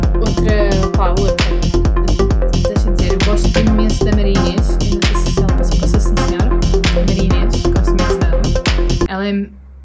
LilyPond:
<<
  \new Staff \with { instrumentName = "Synth arpeggio sound" } { \time 4/4 \key f \minor \tempo 4 = 132 r16 f'16 r16 f'16 r16 f'16 r16 g'16 r16 c''16 r16 c''16 r16 f'16 r16 f'16 | r16 f'16 r16 g'16 r16 c''16 r16 c''16 r16 f'16 r16 g'16 r16 f'16 r16 c''16 | r16 f'16 r16 g'16 r16 c''16 r16 c''16 r16 f'16 r16 f'16 r16 f'16 r16 g'16 | r16 c''16 r16 c''16 r16 f'16 r16 f'16 r16 f'16 r16 g'16 r16 c''16 r16 c''16 |
r16 f'16 r16 f'16 r16 f'16 r16 g'16 r16 c''16 r16 c''16 r16 f'16 r16 f'16 | }
  \new Staff \with { instrumentName = "Ambient pad" } { \time 4/4 \key f \minor <f f'>1~ | <f f'>1 | <f f'>1~ | <f f'>1~ |
<f f'>1 | }
  \new Staff \with { instrumentName = "Synth stab" } { \clef bass \time 4/4 \key f \minor r1 | r1 | <f aes c'>16 r4 r16 <f aes c'>16 r2 r16 | <f aes c'>16 r4 r16 <f aes c'>8 r2 |
<f aes c'>16 r4 r16 <f aes c'>16 r2 r16 | }
  \new Staff \with { instrumentName = "Analog synth bass" } { \clef bass \time 4/4 \key f \minor r8 f,,16 f,,16 r8 f,,16 r8. ees,,16 r8. f,,16 f,,16 | r8 aes,,16 aes,,16 r8 f,,16 r8. f,,16 r8. aes,,16 aes,,16 | r8 f,,16 f,,16 r8 f,,16 r8. ees,,16 r8. f,,16 f,,16 | r8 aes,,16 aes,,16 r8 f,,16 r8. f,,16 r8. f,,16 f,,16 |
r8 f,,16 f,,16 r8 f,,16 r8. ees,,16 r8. f,,16 f,,16 | }
  \new DrumStaff \with { instrumentName = "Drums" } \drummode { \time 4/4 <hh bd>8 hho16 hh16 <hh bd>8 hho16 hh16 <hh bd>8 hho16 hh16 <hc hh bd>8 hho16 hh16 | <hh bd>8 hho16 hh16 <hh bd>8 hho16 hh16 <hh bd>8 <hho bd>16 hh16 <hc hh bd>8 hho16 <hc hh>16 | <hh bd>8 hho16 hh16 <hh bd>8 hho16 hh16 <hh bd>8 hho16 hh16 <hc hh bd>8 hho16 hh16 | <hh bd>8 hho16 hh16 <hh bd>8 hho16 hh16 <hh bd>8 <hho bd>16 hh16 <hc hh bd>8 hho16 hh16 |
<hh bd>8 hho16 hh16 <hh bd>8 hho16 hh16 <hh bd>8 hho16 hh16 <hc hh bd>8 hho16 hh16 | }
>>